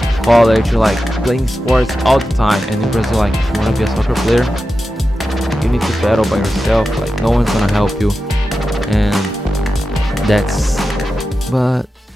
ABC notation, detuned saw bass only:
X:1
M:4/4
L:1/16
Q:"Swing 16ths" 1/4=145
K:Cmix
V:1 name="Detuned saw bass" clef=bass
z3 C,,3 z8 z2 | z8 z3 C,,2 C,,3 | z3 C,,3 z8 z2 | z4 z D,,2 z4 D,,2 C,,2 C,, |
z3 G,,,3 z8 z2 | z8 z3 G,,,2 G,,,3 | z3 G,,,3 z8 z2 |]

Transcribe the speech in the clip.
college like playing sports all the time. And in Brazil like if you want to be a soccer player you need to battle by yourself. Like no one's gonna help you. And that's but